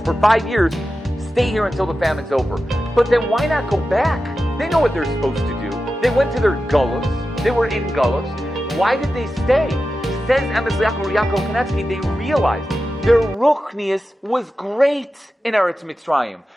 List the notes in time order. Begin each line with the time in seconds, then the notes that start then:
0.05 D#2 D#3 G3 A#3 D4 G4, kick, closed hi-hat
0.38 A#3 D4 G4, snare, closed hi-hat
0.57 C2, kick
0.70 D2 G3 A#3 D4, snare, closed hi-hat, tambourine
0.75 G4
1.04 D#2 A#3 D4 G4, kick, closed hi-hat
1.38 A#1 D#3 G3 A#3 D4 G4, kick, snare, closed hi-hat
1.71 C2 A#3 D4 G4, closed hi-hat, high tom
1.90 high tom
2.04 D2 G3 A#3 D4 G4, closed hi-hat, mid tom, tambourine
2.38 G#1 A#3 D4 G4, closed hi-hat, floor tom
2.57 closed hi-hat, floor tom
2.71 A#1 A#2 D3 F3 A#3 D4 G#4 C5 F5 A#5 D6, kick, closed hi-hat
3.04 A#3 D4 G#4, closed hi-hat
3.09 F3
3.22 A#4
3.37 A#1 F3 A#3 D4 G#4, snare, closed hi-hat, tambourine
3.71 D2 F3 A#3 D4 G#4, kick, closed hi-hat
4.05 F2 A#2 D3 F3 A#3 D4 G#4, kick, closed hi-hat
4.37 D2 A#3 D4 G#4 C5, kick, closed hi-hat
4.42 F3
4.70 G#1 F3 A#3 D4 A#4, snare, closed hi-hat, tambourine
4.75 G#4
5.03 G#1 D4 G#4, closed hi-hat
5.07 F3 A#3
5.23 closed hi-hat
5.36 A#1 A#2 D3 F3 A#3 C5 G#5, kick, closed hi-hat
5.40 D4 G#4
5.70 F3 A#3 D4 G#4, closed hi-hat
5.87 A#4
6.03 A#1 F3 A#3 D4 G#4, snare, closed hi-hat, tambourine
6.36 C2 F3 A#3 D4 G#4, kick, closed hi-hat
6.71 A#1 A#2 D3 F3 A#3 D4 G#4, kick, closed hi-hat
7.03 G#1 A#3 D4 G#4 C5, kick, closed hi-hat
7.08 F3
7.36 C2 F3 A#3 D4 A#4, snare, closed hi-hat, tambourine
7.40 G#4
7.69 D2 A#3 D4 G#4, closed hi-hat
7.74 F3
7.89 closed hi-hat
8.03 D#2 D#3 G3 A#3 D4 G4 C5 D5 A#5, kick, closed hi-hat
8.36 A#3 D4 G4, closed hi-hat
8.56 A#4
8.68 G3 A#3 D4, snare, closed hi-hat, tambourine
8.72 G4
9.02 D#2 D4 G4, kick, closed hi-hat
9.06 A#3
9.36 A#1 D#3 G3 A#3 D4 G4, kick, closed hi-hat
9.69 D2 A#3 D4 G4 C5, kick, closed hi-hat
10.04 A#1 G3 A#3 D4 G4 A#4, snare, closed hi-hat, tambourine
10.36 D2 D4 G4, closed hi-hat
10.40 A#3
10.56 closed hi-hat
10.70 D#2 D#3 G3 A#3 D4 G4 A#4, kick, closed hi-hat
10.89 closed hi-hat
11.02 A#3 D4 G4, snare, closed hi-hat
11.22 G4, kick
11.35 D#2 G3 A#3 D4, snare, closed hi-hat, tambourine
11.39 G4
11.69 D#2 A#3 D4 G4, kick, closed hi-hat
12.02 F2 D#3 G3 A#3 D4 G4, kick, closed hi-hat
12.34 D#2 D4 G4 C5, kick, closed hi-hat
12.38 A#3
12.68 D2 G3 A#3 D4 G4 A#4, snare, closed hi-hat, tambourine
13.01 G#1 A#3 D4 G4, kick, closed hi-hat
13.22 closed hi-hat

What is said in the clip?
For five years, stay here until the famine's over. But then why not go back? They know what they're supposed to do. They went to their gullus. They were in gullus. Why did they stay? Says Emes Yaakov Yaakov Kamenetsky, they realized their ruchnius was great in Eretz Mitzrayim.